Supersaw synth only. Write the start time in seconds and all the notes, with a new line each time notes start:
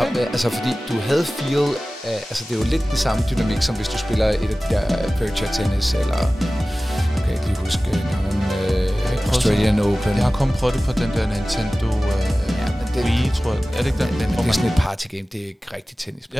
Already playing: A3 D4 F#4 B4 D5
0.34 A3 D4 F#4 B4 D5
0.44 A3 D4 F#4 B4 E5
0.63 A3 D4 F#4 B4 F#5
0.82 A3 D4 F#4 C5 E5
1.09 A3 D4 F#4 C5 D5
1.38 A3 D4 F#4 C5 D5
2.61 G3 D4 F#4 B4 D5
2.90 G3 D4 F#4 B4 D5
3.37 G3 D4 F#4 B4 D5
3.47 G3 D4 F#4 B4 E5
3.67 G3 D4 F#4 B4 F#5
3.85 G3 D4 F#4 B4 E5
4.13 G3 D4 E4 B4 D5
4.42 G3 D4 E4 B4 D5
5.08 G3 D4 E4 B4 F#5
5.37 G3 D4 E4 B4 E5
5.46 G3 D4 E4 B4 F#5
5.65 A3 D4 F#4 B4 D5
5.94 A3 D4 F#4 B4 D5
6.41 A3 D4 F#4 B4 D5
6.51 A3 D4 F#4 B4 E5
6.70 A3 D4 F#4 B4 F#5
6.89 A3 D4 F#4 C5 E5
7.17 A3 D4 F#4 C5 D5
7.46 A3 D4 F#4 C5 D5
8.12 A3 D4 F#4 C5 F#5
8.41 A3 D4 F#4 C5 E5
8.50 A3 D4 F#4 C5 F#5
8.69 G3 D4 F#4 B4 D5
8.98 G3 D4 F#4 B4 D5
9.45 G3 D4 F#4 B4 D5
9.55 G3 D4 F#4 B4 E5
9.74 G3 D4 F#4 B4 F#5
9.93 G3 D4 F#4 B4 E5
10.21 G3 D4 E4 B4 D5
10.50 G3 D4 E4 B4 D5
11.16 G3 D4 E4 B4 F#5
11.45 G3 D4 E4 B4 E5
11.54 G3 D4 E4 B4 F#5
11.73 A3 D4 F#4 B4 D5
12.02 A3 D4 F#4 B4 D5
12.49 A3 D4 F#4 B4 D5
12.59 A3 D4 F#4 B4 E5
12.78 A3 D4 F#4 B4 F#5
12.97 A3 D4 F#4 C5 E5
13.25 A3 D4 F#4 C5 D5
13.54 A3 D4 F#4 C5 D5
14.20 A3 D4 F#4 C5 F#5
14.49 A3 D4 F#4 C5 E5
14.58 A3 D4 F#4 C5 F#5
14.77 G3 D4 F#4 B4 D5